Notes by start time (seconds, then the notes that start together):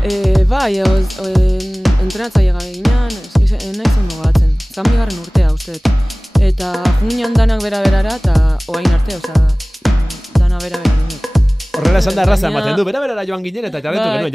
0.10 open hi-hat, tambourine
0.24 kick, closed hi-hat
0.35 kick, closed hi-hat, tambourine
0.49 tambourine
0.60 open hi-hat, tambourine
0.74 closed hi-hat, tambourine
0.85 kick, snare, closed hi-hat
1.10 open hi-hat, tambourine
1.24 closed hi-hat, tambourine
1.35 kick, closed hi-hat
1.49 closed hi-hat, tambourine
1.60 open hi-hat, tambourine
1.74 closed hi-hat, tambourine
1.85 kick, snare, closed hi-hat
2.10 open hi-hat, tambourine
2.24 closed hi-hat, tambourine
2.35 kick, closed hi-hat, tambourine
2.50 tambourine
2.60 open hi-hat, tambourine
2.74 closed hi-hat, tambourine
2.85 kick, snare, closed hi-hat, tambourine
3.10 open hi-hat, tambourine
3.24 closed hi-hat, tambourine
3.35 kick, closed hi-hat, tambourine
3.49 closed hi-hat, tambourine
3.59 open hi-hat, tambourine
3.74 closed hi-hat, tambourine
3.85 kick, snare, closed hi-hat
4.10 open hi-hat, tambourine
4.24 kick, closed hi-hat, tambourine
4.35 kick, closed hi-hat, tambourine
4.49 tambourine
4.60 open hi-hat, tambourine
4.74 closed hi-hat, tambourine
4.85 kick, snare, closed hi-hat
5.10 open hi-hat, tambourine
5.24 closed hi-hat, tambourine
5.35 kick, closed hi-hat, tambourine, shaker
5.49 closed hi-hat, tambourine, shaker
5.60 open hi-hat, tambourine, shaker
5.74 closed hi-hat, tambourine, shaker
5.85 kick, snare, closed hi-hat, shaker
5.99 shaker
6.10 open hi-hat, tambourine, shaker
6.24 closed hi-hat, tambourine, shaker
6.35 kick, closed hi-hat, tambourine, shaker
6.49 tambourine, shaker
6.60 open hi-hat, tambourine, shaker
6.74 cross-stick, closed hi-hat, tambourine, shaker
6.85 kick, snare, closed hi-hat, tambourine, shaker
6.99 shaker
7.10 open hi-hat, tambourine, shaker
7.24 cross-stick, closed hi-hat, tambourine, shaker
7.35 kick, closed hi-hat, tambourine, shaker
7.49 closed hi-hat, tambourine, shaker
7.60 open hi-hat, tambourine, shaker
7.74 closed hi-hat, tambourine, shaker
7.85 kick, snare, closed hi-hat, tambourine, shaker
7.99 shaker
8.10 open hi-hat, tambourine, shaker
8.24 kick, closed hi-hat, tambourine, shaker
8.35 kick, closed hi-hat, tambourine, shaker
8.49 tambourine, shaker
8.60 open hi-hat, tambourine, shaker
8.74 cross-stick, closed hi-hat, tambourine, shaker
8.85 kick, snare, closed hi-hat, shaker
8.99 shaker
9.10 open hi-hat, tambourine, shaker
9.24 cross-stick, closed hi-hat, tambourine, shaker
9.35 kick, closed hi-hat, tambourine, shaker
9.49 closed hi-hat, tambourine, shaker
9.60 open hi-hat, tambourine, shaker
9.73 closed hi-hat, tambourine, shaker
9.85 kick, snare, closed hi-hat, shaker
9.99 shaker
10.10 open hi-hat, tambourine, shaker
10.24 closed hi-hat, tambourine, shaker
10.35 kick, closed hi-hat, shaker
10.48 tambourine, shaker
10.60 open hi-hat, tambourine, shaker
10.74 cross-stick, closed hi-hat, tambourine, shaker
10.85 kick, snare, closed hi-hat, shaker
10.99 shaker
11.10 open hi-hat, tambourine, shaker
11.24 cross-stick, closed hi-hat, tambourine, shaker
11.35 kick, closed hi-hat, tambourine, shaker
11.49 closed hi-hat, tambourine, shaker
11.60 open hi-hat, tambourine, shaker
11.74 cross-stick, closed hi-hat, tambourine, shaker
11.85 kick, snare, closed hi-hat, shaker
11.99 closed hi-hat, shaker
12.10 open hi-hat, tambourine, shaker
12.24 kick, closed hi-hat, shaker